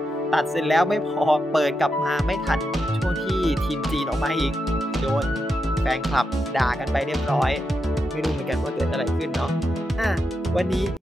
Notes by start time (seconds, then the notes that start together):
Already playing: D3 D4 E4 F#4 A4 D5 E5
1.92 B5
2.19 A1 E3 A3 C#4 E4 A4 C#5 E5, kick, closed hi-hat
2.33 A3, closed hi-hat
2.47 A1 C#4 C#6, closed hi-hat
2.61 E4, closed hi-hat
2.74 A1 A4 E6, snare, clap, closed hi-hat
2.88 A2 C#5, closed hi-hat
3.02 A1 E3 F#6, kick, closed hi-hat
3.16 A3, closed hi-hat
3.29 C#4 E6, kick, closed hi-hat
3.43 A1 E4, closed hi-hat
3.57 A1 A4 D6, kick, closed hi-hat
3.70 C#5, closed hi-hat
3.84 A1 E3 C#6, snare, clap, closed hi-hat
3.98 A3, closed hi-hat
4.12 A1 C#4 E6, open hi-hat
4.26 E4, closed hi-hat
4.40 A1 E3 E6, closed hi-hat
4.53 A3, closed hi-hat
4.67 A1 C#4, closed hi-hat
4.81 E4, closed hi-hat
4.94 A1 A4, snare, clap, closed hi-hat
5.08 A2 C#5, closed hi-hat
5.22 A1 E3 F#6, closed hi-hat
5.36 A3, closed hi-hat
5.50 C#4 E6, kick, closed hi-hat
5.63 A1 E4, closed hi-hat
5.77 A1 A4, kick, closed hi-hat
5.91 C#5, closed hi-hat
6.04 A1 E3, snare, clap, closed hi-hat
6.18 A3, closed hi-hat
6.32 C#2 C#4, open hi-hat
6.46 E4, closed hi-hat
6.60 D2 D3 E3 D4 E4 F#4 A4 D5 E5, kick, closed hi-hat
6.73 F#3, closed hi-hat
6.87 D2 D4, closed hi-hat
7.01 E4, closed hi-hat
7.14 D2 F#4, snare, clap, closed hi-hat
7.28 D3 D5, closed hi-hat
7.42 D2 E3, kick, closed hi-hat
7.56 F#3, closed hi-hat
7.70 D4, kick, closed hi-hat
7.83 D2 E4, closed hi-hat
7.97 D2 F#4, kick, closed hi-hat
8.11 D5, closed hi-hat
8.24 D2 E3, snare, clap, closed hi-hat
8.38 F#3, closed hi-hat
8.52 D2 D4, open hi-hat
8.66 E4, closed hi-hat
8.80 E2 E3 G#3 B3 E4 G#4 B4 E5, closed hi-hat
8.94 G#3, closed hi-hat
9.07 E2 B3, closed hi-hat
9.21 E4, closed hi-hat
9.35 E2 G#4, snare, clap, closed hi-hat
9.48 E3 B4, closed hi-hat
9.62 E2 E3, closed hi-hat
9.76 G#3, closed hi-hat
9.90 B3, kick, closed hi-hat
10.04 E2 E4, closed hi-hat
10.17 E2 G#4, kick, closed hi-hat
10.31 B4, closed hi-hat
10.45 E2 E3, closed hi-hat, high tom
10.59 G#3, closed hi-hat, mid tom
10.72 G#1 B3, mid tom, open hi-hat
10.86 E4, closed hi-hat, floor tom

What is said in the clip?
ตัดเสร็จแล้วไม่พอเปิดกลับมาไม่ทันช่วงที่ทีมจีนออกมาอีกโดนแฟนคลับด่ากันไปเรียบร้อยไม่รู้เหมือนกันว่าเกิดอะไรขึ้นเนาะอะวันนี้